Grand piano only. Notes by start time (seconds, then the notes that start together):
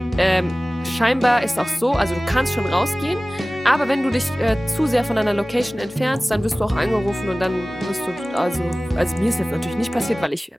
Already playing: B3 F#4
0.14 E3
0.50 E3
0.86 E3
1.23 E3
1.59 E3
1.95 E3
2.31 F#3
2.67 C#4
3.02 F#3
3.39 C#4
3.75 F#3
4.12 C#4
4.48 A3
4.83 A3
5.21 A3
5.58 A3
5.96 A3
6.33 A3
6.70 B3
7.07 F#4
7.45 B3
7.81 F#4
8.18 B3
8.55 F#4
8.91 E3
9.28 E3
9.65 E3
10.02 E3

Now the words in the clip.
ähm, scheinbar ist auch so, also du kannst schon rausgehen, aber wenn du dich äh, zu sehr von deiner Location entfernst, dann wirst du auch angerufen und dann wirst du, also, also mir ist jetzt natürlich nicht passiert, weil ich